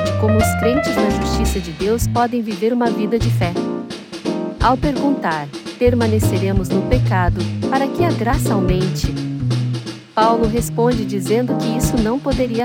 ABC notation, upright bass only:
X:1
M:4/4
L:1/8
Q:"Swing" 1/4=171
K:Fmix
V:1 name="Upright bass" clef=bass
G,,2 F,,2 =E,, z C,,2 | z2 F,, A,, z4 | z2 B,, D, z4 | z2 C, E, z4 |
z G,,2 A,,2 C,2 B,,- | B,, _A,,2 z2 B,,2 =B,,- | =B,, D,2 _D,2 B,,2 z | z3 D, E,2 C,2- |
C, z2 D, E,2 C,2 |]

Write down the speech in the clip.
de como os crentes na justiça de Deus podem viver uma vida de fé. Ao perguntar: permaneceremos no pecado, para que a graça aumente? Paulo responde dizendo que isso não poderia